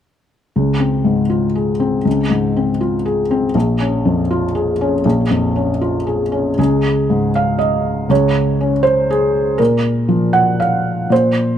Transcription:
0.56 C#2
0.80 C4
1.05 G#2
1.30 F4
1.55 G#4
1.80 C4
2.05 C#2
2.30 G#2
2.57 C4
2.81 F4
3.05 G#4
3.31 C4
3.55 A#1
3.80 C#4
4.05 F2
4.31 F4
4.55 G#4
4.81 C#4
5.05 A#1
5.30 F2
5.56 C#4
5.81 F4
6.07 G#4
6.32 C#4
6.58 C#2 G#4
7.10 G#2
7.35 F5
7.59 D#5
8.09 C#2 C#5
8.61 C#4
8.83 C5
9.10 G#4
9.58 A#2 A#4
10.09 F3
10.33 F#5
10.60 F5
11.10 A#2 C5

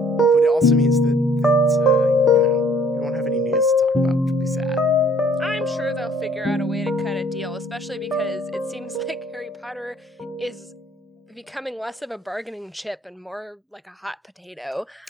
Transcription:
Already playing: D5 D#5
0.19 A#4
0.62 C3 D#3 A#3
1.44 D5
1.86 C5
2.27 A#4
3.53 C5
3.95 C3 F3 C4
4.77 D#5
5.19 D5
5.61 C5
6.45 D#3 G3 C4
6.86 A#4
8.11 D5
8.53 C5
8.95 A#4
10.19 D#3 G3 C4 A#4
11.44 D5
11.64 C5
11.85 A#4

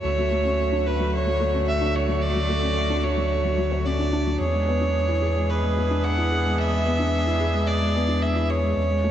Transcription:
Already playing: C#5 E5
0.04 D2 D3 A3 F#4
0.18 F#3
0.31 A3
0.45 C#4
0.72 D4
0.86 F#4 B4
1.00 F#3
1.14 C#5
1.27 F#3
1.40 A3
1.54 C#4
1.67 E5
1.81 D4
1.95 F#4 C#5
2.08 F#3
2.22 D5
2.36 F#3
2.49 A3
2.63 C#4
2.90 D4
3.04 F#4 C#5
3.17 F#3
3.45 F#3
3.58 F#3
3.72 C#5
3.85 C#4 D5
3.99 D4
4.13 D4
4.26 F#3
4.40 E2 E3 B3 D4 G#4 C#5
4.54 G#3
4.67 B3
4.81 D4
5.08 E4
5.22 G#4
5.36 G#3
5.50 B4
5.63 G#3
5.77 B3
5.90 D4
6.04 F#5
6.17 E4
6.31 G#4
6.45 G#3
6.58 E5
6.72 G#3
6.86 B3
6.99 D4
7.27 E4
7.40 G#4
7.54 G#3
7.67 D5
7.81 G#3
7.95 B3
8.08 D4
8.22 E5
8.36 E4
8.49 G#4 C#5
8.63 G#3
8.77 E2 C#4
8.90 G#3
9.04 A3

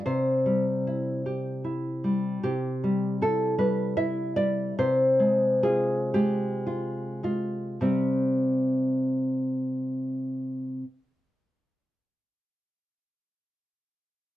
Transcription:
0.05 C3 C5
0.46 G3
0.87 E4
1.26 G4
1.65 E4
2.04 G3
2.44 C3 G4
2.84 G3
3.22 E4 A4
3.58 G3 B4
3.97 E4 E5
4.36 G3 D5
4.78 C3 C5
5.20 G#3
5.63 F4 G#4
6.14 G#3 G4
6.67 F4
7.23 G#3 F4
7.81 C3 G3 C4

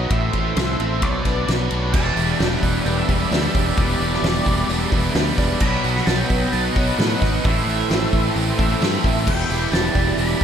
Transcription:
Already playing: F#3 B3 D#4 F#4 D#5
0.10 A1 A2 E3 A4 C5 E5 C6, kick, ride
0.33 A1 E3 E4, kick, ride
0.56 C2 E3 C4, snare, ride
0.80 A1 E3 A3 C4 E5, ride
1.01 B1 B2 F#3 F#4 B4 D5 B5, kick, ride
1.25 B1 B3 D4, kick, snare, ride
1.48 B1 F#3 F#4, snare, ride
1.71 B1 F#3 D4, ride
1.93 E1 E2 B2 G3 G4 D5 E5 A5 B5, kick, crash
1.97 E3
2.17 E1 E3 E4, open hi-hat
2.39 E1 G3 D4 G5, snare, open hi-hat
2.51 F#5
2.63 E1 E3 G3, kick, open hi-hat
2.85 E1 G3 B3 D4 G5, open hi-hat
2.97 E5
3.09 E1 E3 G3 E4, kick, open hi-hat
3.31 D2 G3 B3 D4 E5, snare, open hi-hat
3.44 E5
3.54 E1 G3 D4, kick, open hi-hat
3.76 E1 E2 B2 E3 G3 D5, kick, open hi-hat
4.00 E1 E3 E4, open hi-hat
4.14 snare
4.22 E1 G3 D4, snare, open hi-hat
4.46 E1 E3 G3, kick, open hi-hat
4.69 E1 G3 B3 D4, open hi-hat
4.92 E1 E3 G3 E4, kick, open hi-hat
5.15 D2 G3 B3 D4, snare, open hi-hat
5.38 E1 G3 D4, kick, snare, open hi-hat
5.60 B1 B2 F#3 B3 B4 D#5 B5, kick, crash
5.84 B1 F#3 F#4, open hi-hat
5.96 snare
6.06 B1 F#3 B3 D#4 A5, snare, open hi-hat
6.18 G5
6.30 B1 F#3, kick, open hi-hat
6.53 B1 B3 D#4 A5, open hi-hat
6.63 F#5
6.76 B1 F#3 F#4, kick, open hi-hat
6.98 A2 B3 D#4 F#5, snare, open hi-hat
7.10 F#5
7.21 G#1 B3 D#4, kick, snare, open hi-hat
7.43 A1 A2 E3 A3 A4 C5 E5 C6, kick, open hi-hat
7.67 A1 E3 E4, open hi-hat
7.90 A1 E3 A3 C4, snare, open hi-hat
8.13 A1 E3, kick, open hi-hat
8.36 A1 A3 C4, open hi-hat
8.58 A1 E3 E4 E5, kick, open hi-hat
8.81 G2 A3 C4, snare, open hi-hat
9.03 A1 A3 C4 E4, kick, open hi-hat
9.26 E1 E2 B2 E3 G3 G4 D5 G5 B5, kick, crash
9.49 E1 E3 E4, open hi-hat
9.72 E1 G3 D4 A5, snare, open hi-hat
9.95 E1 E3 G3, kick, open hi-hat
10.17 E1 G3 B3 D4 B5, open hi-hat

